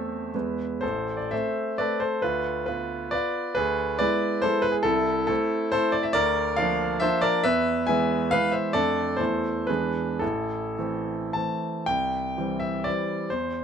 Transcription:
0.00 0.34 E2 soft
0.00 0.30 A3 soft
0.00 0.30 C4 soft
0.00 0.30 A4 soft
0.00 0.58 E5 medium
0.34 0.82 E2 soft
0.34 0.79 G#3 soft
0.34 0.80 B3 soft
0.34 0.80 B4 soft
0.81 1.31 A1 soft
0.81 1.17 A4 medium
0.81 1.18 C5 medium
1.17 1.31 D5 medium
1.31 1.76 A3 soft
1.31 1.76 C4 soft
1.31 1.76 A4 soft
1.31 1.76 C5 medium
1.31 1.79 E5 medium
1.78 2.19 A3 soft
1.78 2.19 C4 soft
1.78 2.00 A4 soft
1.78 2.00 B4 medium
1.78 2.01 D5 medium
2.00 2.21 A4 medium
2.00 2.22 C5 medium
2.22 2.67 D2 soft
2.22 2.65 F4 medium
2.22 2.65 B4 medium
2.66 3.09 B3 soft
2.66 3.09 F4 medium
2.66 3.11 B4 medium
3.11 3.53 B3 soft
3.11 3.53 F4 soft
3.11 3.53 B4 medium
3.11 3.56 D5 medium
3.55 4.00 D2 medium
3.55 3.98 G#4 medium
3.55 3.98 B4 medium
3.99 4.40 G#3 soft
3.99 4.41 B3 soft
3.99 4.41 E4 medium
3.99 4.41 B4 medium
3.99 4.43 D5 medium
4.42 4.81 G#3 soft
4.42 4.82 B3 soft
4.42 4.82 E4 soft
4.42 4.63 A4 medium
4.42 4.64 C5 medium
4.62 4.74 B4 medium
4.72 4.84 G#4 medium
4.83 5.28 C2 medium
4.83 5.26 E4 medium
4.83 5.25 A4 medium
5.27 5.69 A3 soft
5.27 5.69 C4 soft
5.27 5.69 E4 medium
5.27 5.71 A4 medium
5.72 6.11 A3 soft
5.72 6.11 C4 soft
5.72 6.12 E4 soft
5.72 5.92 A4 medium
5.72 5.93 C5 loud
5.92 6.04 D5 medium
6.03 6.14 E5 medium
6.13 6.57 D2 medium
6.13 6.55 A#4 medium
6.13 6.56 D5 loud
6.56 6.98 F3 medium
6.56 6.98 A#3 medium
6.56 6.98 D4 medium
6.56 6.98 D5 medium
6.56 7.01 F5 medium
7.00 7.40 F3 soft
7.00 7.41 A#3 soft
7.00 7.41 D4 soft
7.00 7.22 C5 medium
7.00 7.22 E5 loud
7.21 7.43 A#4 medium
7.21 7.44 D5 medium
7.43 7.88 E2 medium
7.43 7.85 B4 medium
7.43 7.86 E5 loud
7.87 8.29 E3 soft
7.87 8.29 G#3 medium
7.87 8.29 B3 medium
7.87 8.30 E5 medium
7.87 8.32 G#5 medium
8.31 8.71 E3 soft
8.31 8.71 G#3 soft
8.31 8.71 B3 soft
8.31 8.52 B4 medium
8.31 8.53 F5 loud
8.51 8.73 C5 medium
8.51 8.73 E5 medium
8.73 9.18 F2 medium
8.73 9.15 A3 soft
8.73 9.16 D4 soft
8.73 9.16 A4 medium
8.73 9.19 D5 medium
9.17 9.67 E2 soft
9.17 9.64 E3 soft
9.17 9.65 A3 soft
9.17 9.65 E4 soft
9.17 9.64 A4 medium
9.17 9.67 C5 medium
9.67 10.20 E2 soft
9.67 10.18 E3 soft
9.67 10.18 G#3 soft
9.67 10.18 D4 soft
9.67 10.18 G#4 medium
9.67 10.20 B4 medium
10.19 10.77 A1 soft
10.19 11.31 E4 soft
10.19 11.34 A4 medium
10.78 11.31 E3 soft
10.78 11.32 A3 soft
10.78 11.32 C4 soft
11.33 11.85 E3 soft
11.33 11.85 A3 soft
11.33 11.85 C4 soft
11.33 11.88 A5 medium
11.86 12.36 C2 soft
11.86 12.61 G5 medium
12.37 12.82 E3 soft
12.37 12.82 G3 soft
12.37 12.83 C4 soft
12.60 12.85 E5 medium
12.84 13.28 E3 soft
12.84 13.28 G3 soft
12.84 13.28 C4 soft
12.84 13.31 D5 medium
13.30 13.63 E2 soft
13.30 13.63 C5 medium

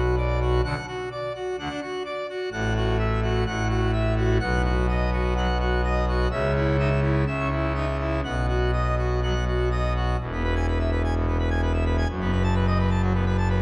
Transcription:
0.00 0.61 B1 medium
0.00 0.61 B2 medium
0.00 0.15 F#4 medium
0.17 0.39 D5 medium
0.41 0.61 F#4 medium
0.64 0.75 D2 medium
0.64 0.75 D3 medium
0.64 0.86 F#5 loud
0.88 1.09 F#4 medium
1.11 1.32 D5 medium
1.35 1.56 F#4 medium
1.58 1.68 D2 medium
1.58 1.68 D3 medium
1.58 1.80 F#5 medium
1.70 1.80 D4 medium
1.81 2.03 F#4 medium
2.05 2.26 D5 medium
2.29 2.49 F#4 medium
2.52 3.45 A1 medium
2.52 3.44 A2 medium
2.52 2.73 F#5 loud
2.76 2.97 F#4 medium
2.99 3.20 E5 medium
3.23 3.44 F#4 medium
3.46 4.38 A1 medium
3.46 4.38 A2 medium
3.46 3.67 F#5 medium
3.70 3.91 F#4 medium
3.93 4.15 E5 medium
4.17 4.37 F#4 medium
4.40 6.27 B1 loud
4.40 6.27 B2 medium
4.40 4.62 F#5 loud
4.65 4.86 F#4 medium
4.89 5.10 D#5 medium
5.12 5.33 F#4 medium
5.37 5.47 F#3 medium
5.37 5.58 F#5 medium
5.60 5.81 F#4 medium
5.84 6.05 D#5 medium
6.08 6.28 F#4 medium
6.31 7.25 C#2 medium
6.31 7.25 C#3 loud
6.31 6.52 E5 loud
6.56 6.76 E4 medium
6.79 6.89 D#4 medium
6.79 7.00 E5 medium
7.03 7.24 E4 medium
7.27 8.21 C#2 medium
7.27 8.21 C#3 medium
7.27 7.48 E5 medium
7.39 7.50 C#4 medium
7.51 7.73 E4 medium
7.75 7.85 D#4 medium
7.75 7.97 E5 medium
7.99 8.20 E4 medium
8.24 10.16 B1 medium
8.24 10.16 B2 medium
8.24 8.46 F#5 loud
8.49 8.71 F#4 medium
8.73 8.95 D#5 medium
8.98 9.20 F#4 medium
9.23 9.33 F#3 medium
9.23 9.44 F#5 medium
9.47 9.69 F#4 medium
9.71 9.93 D#5 medium
9.96 10.17 F#4 medium
10.20 12.05 E1 medium
10.20 12.05 E2 medium
10.32 10.43 B3 medium
10.44 10.54 B4 medium
10.55 10.66 G#5 loud
10.68 10.78 B4 medium
10.80 10.90 E5 medium
10.92 11.02 B4 medium
11.04 11.14 G#5 medium
11.16 11.26 B2 medium
11.27 11.37 B3 medium
11.39 11.49 B4 medium
11.50 11.61 G#5 medium
11.62 11.72 B4 medium
11.74 11.84 E5 medium
11.86 11.96 B4 medium
11.97 12.07 G#5 medium
12.09 13.62 F#1 medium
12.09 13.62 F#2 medium
12.21 12.31 B3 medium
12.32 12.43 B4 medium
12.44 12.54 A5 medium
12.55 12.66 B4 medium
12.67 12.78 D#5 medium
12.79 12.90 B4 medium
12.91 13.01 A5 medium
13.02 13.13 F#3 medium
13.14 13.25 B3 medium
13.26 13.37 B4 medium
13.38 13.48 A5 medium
13.49 13.60 B4 medium

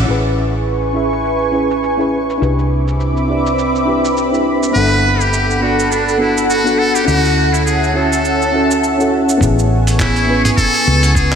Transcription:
0.00 0.10 A3 medium
0.00 0.90 C#4 medium
0.06 0.91 E4 medium
0.06 0.93 G#4 medium
0.06 2.39 B4 medium
0.06 2.39 G#5 medium
0.06 2.39 C#6 medium
0.06 shaker medium
0.10 0.94 B4 medium
0.25 shaker soft
0.53 shaker medium
0.67 shaker soft
0.83 shaker soft
0.93 1.50 C#4 medium
0.93 1.51 E4 medium
0.93 1.51 G#4 medium
0.93 1.52 E5 medium
1.12 shaker medium
1.25 shaker soft
1.41 shaker soft
1.52 1.95 C#4 medium
1.52 1.95 E4 medium
1.52 1.95 G#4 medium
1.52 1.96 B4 medium
1.71 shaker medium
1.83 shaker medium
1.97 2.37 C#4 medium
1.97 2.38 E4 medium
1.97 2.38 G#4 medium
1.97 2.39 B4 medium
1.97 shaker soft
2.30 shaker medium
2.38 4.72 C2 medium
2.38 3.24 D4 medium
2.38 3.25 E4 medium
2.38 4.72 D6 medium
2.42 4.72 C4 medium
2.42 3.26 G4 medium
2.42 3.27 B4 medium
2.42 4.72 E5 medium
2.42 7.04 B5 medium
2.42 shaker medium
2.59 shaker soft
2.88 shaker medium
3.00 shaker medium
3.17 shaker soft
3.28 3.84 D4 medium
3.28 3.84 E4 medium
3.28 3.85 G4 medium
3.28 3.86 D5 medium
3.46 shaker medium
3.59 shaker medium
3.75 shaker soft
3.85 4.28 D4 medium
3.85 4.28 E4 medium
3.85 4.29 G4 medium
3.85 4.30 B4 medium
4.05 shaker medium
4.17 shaker medium
4.31 4.71 D4 medium
4.31 4.71 E4 medium
4.31 4.72 G4 medium
4.31 4.72 B4 medium
4.31 shaker soft
4.63 shaker medium
4.71 7.05 G1 medium
4.71 5.57 B3 medium
4.71 5.58 D4 medium
4.71 7.05 A4 medium
4.71 5.22 B4 loud
4.71 9.37 F#5 medium
4.76 5.60 A4 medium
4.76 5.59 F#5 medium
4.76 shaker soft
4.92 shaker soft
5.21 5.64 G4 medium
5.21 shaker medium
5.33 shaker medium
5.50 shaker soft
5.60 6.17 B3 medium
5.60 6.17 D4 medium
5.60 5.93 F#4 medium
5.60 6.18 F#4 medium
5.60 6.18 D5 medium
5.79 shaker medium
5.91 6.20 D4 medium
5.91 shaker medium
6.08 shaker soft
6.18 6.61 B3 medium
6.18 6.61 D4 medium
6.18 6.47 E4 medium
6.18 6.62 F#4 medium
6.18 6.62 A4 medium
6.37 shaker medium
6.49 6.80 F#4 medium
6.49 shaker medium
6.64 7.03 B3 medium
6.64 7.04 D4 medium
6.64 7.05 F#4 medium
6.64 7.05 A4 medium
6.64 shaker soft
6.79 6.96 A4 medium
6.95 7.06 G4 medium
6.95 shaker medium
7.04 9.38 D2 medium
7.04 7.90 C#4 medium
7.04 7.91 E4 medium
7.04 7.54 F#4 medium
7.08 9.39 C#4 medium
7.08 7.92 F#4 medium
7.08 7.93 A4 medium
7.08 9.39 E5 medium
7.08 9.38 A5 medium
7.08 shaker medium
7.25 shaker soft
7.53 7.65 E4 medium
7.53 shaker medium
7.65 7.93 G#4 medium
7.65 shaker medium
7.84 shaker soft
7.93 8.50 C#4 medium
7.93 8.50 E4 medium
7.93 8.51 F#4 medium
7.93 9.07 A4 medium
7.93 8.51 C#5 medium
8.13 shaker medium
8.25 shaker soft
8.42 shaker soft
8.52 8.94 C#4 medium
8.52 8.95 E4 medium
8.52 8.95 F#4 medium
8.52 8.96 A4 medium
8.71 shaker medium
8.84 shaker medium
8.98 9.37 C#4 medium
8.98 9.37 E4 medium
8.98 9.38 F#4 medium
8.98 9.39 A4 medium
8.98 shaker soft
9.29 shaker medium
9.37 10.50 A1 loud
9.37 10.23 B3 medium
9.37 11.35 B3 medium
9.37 10.24 C#4 medium
9.37 11.35 G#5 medium
9.37 11.35 C#6 medium
9.37 kick loud
9.42 10.25 E4 medium
9.42 10.26 G#4 loud
9.42 shaker medium
9.59 shaker soft
9.87 open hi-hat medium
9.87 shaker medium
9.99 10.42 E4 medium
9.99 kick loud
9.99 clap medium
9.99 shaker medium
10.16 open hi-hat soft
10.16 shaker soft
10.27 10.83 B3 medium
10.27 10.84 C#4 medium
10.27 10.84 E4 medium
10.27 10.85 B4 medium
10.44 10.50 G#4 loud
10.44 mid tom medium
10.44 open hi-hat medium
10.44 shaker medium
10.57 11.16 A4 loud
10.57 kick loud
10.57 shaker medium
10.74 open hi-hat soft
10.74 shaker soft
10.87 11.35 C#2 loud
11.03 open hi-hat medium
11.03 shaker medium
11.15 11.35 G#4 medium
11.15 kick loud
11.15 shaker medium

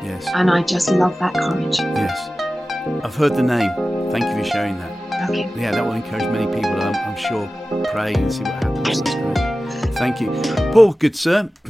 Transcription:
0.00 3.26 D#3 medium
0.00 3.26 A#3 medium
0.00 10.86 C4 medium
0.00 0.85 G4 medium
0.00 3.26 C5 medium
0.00 0.11 F5 loud
0.27 0.71 G5 medium
0.43 0.57 D#3 medium
0.43 0.57 A#3 medium
0.43 0.57 C4 medium
0.43 0.57 G4 medium
0.87 1.04 D#3 medium
0.87 1.04 A#3 medium
0.87 1.04 C4 medium
0.87 3.27 F4 medium
0.87 1.04 G4 medium
0.87 1.14 D#5 loud
1.34 1.75 D#3 medium
1.34 1.75 A#3 medium
1.34 1.75 C4 medium
1.34 1.75 G4 medium
1.34 1.46 F5 medium
1.78 2.06 D#3 medium
1.78 2.07 A#3 medium
1.78 2.07 C4 medium
1.78 2.07 G4 medium
1.78 1.93 G5 medium
1.96 2.07 G5 medium
2.09 2.24 F5 medium
2.39 2.54 D#5 medium
2.70 3.14 G5 medium
2.86 2.99 D#3 medium
2.86 3.00 A#3 medium
2.86 3.00 C4 medium
2.86 3.00 G4 medium
3.29 3.47 F3 medium
3.29 8.11 F3 medium
3.29 3.47 G#3 medium
3.29 8.11 G#3 medium
3.29 3.47 C4 medium
3.29 3.47 G#4 loud
3.29 8.11 G#4 medium
3.29 10.86 C5 medium
3.60 3.75 F5 medium
3.77 4.18 F3 medium
3.77 4.18 G#3 medium
3.77 4.18 C4 medium
3.77 4.18 G#4 medium
4.21 4.49 F3 medium
4.21 4.49 G#3 medium
4.21 4.49 C4 medium
4.21 4.49 G#4 medium
4.21 4.47 G#5 medium
4.51 4.96 F5 loud
5.12 5.56 G5 medium
5.28 5.42 F3 medium
5.28 5.42 G#3 medium
5.28 5.42 C4 medium
5.28 5.42 G#4 medium
5.72 5.89 F3 medium
5.72 5.89 G#3 medium
5.72 5.89 C4 medium
5.72 5.90 G#4 loud
5.72 5.99 F5 loud
6.20 6.60 F3 medium
6.20 6.60 G#3 medium
6.20 6.60 C4 medium
6.20 6.60 G#4 medium
6.20 6.31 G5 medium
6.63 6.91 F3 medium
6.63 6.92 G#3 medium
6.63 6.92 C4 medium
6.63 6.92 G#4 medium
6.63 6.78 G#5 medium
6.81 6.92 G#5 medium
6.94 7.09 G5 medium
7.24 7.39 F5 medium
7.71 7.84 F3 medium
7.71 7.84 G#3 medium
7.71 7.85 C4 medium
7.71 7.85 G#4 medium
7.84 7.99 D#5 medium
8.14 10.56 C3 medium
8.14 8.32 D#3 medium
8.14 10.86 D#3 medium
8.14 10.86 A#3 medium
8.14 8.32 A#3 medium
8.14 8.32 C4 medium
8.14 10.55 G4 medium
8.14 8.32 G4 loud
8.14 8.74 G4 medium
8.14 kick loud
8.45 9.36 C4 medium
8.45 8.60 G5 medium
8.61 9.02 D#3 medium
8.61 9.02 A#3 medium
8.61 9.02 C4 medium
8.61 9.02 G4 medium
8.61 kick medium
8.75 9.36 G4 medium
9.05 9.34 D#3 medium
9.05 9.34 A#3 medium
9.05 9.34 C4 medium
9.05 9.34 G4 medium
9.05 9.32 A#5 medium
9.05 snare loud
9.36 10.86 A#3 medium
9.36 10.86 C4 medium
9.36 10.57 G4 medium
9.36 9.80 F5 loud
9.36 kick loud
9.83 kick loud
9.83 cross-stick medium
9.96 10.41 G5 medium
10.27 10.55 D#3 medium
10.27 10.55 A#3 medium
10.27 10.55 C4 medium
10.27 10.55 G4 medium
10.44 snare loud
10.57 10.86 C3 medium
10.57 10.74 D#3 medium
10.57 10.74 A#3 medium
10.57 10.74 C4 medium
10.57 10.86 F4 medium
10.57 10.74 G4 loud
10.57 10.86 G4 medium
10.57 10.84 D#5 loud
10.57 kick loud

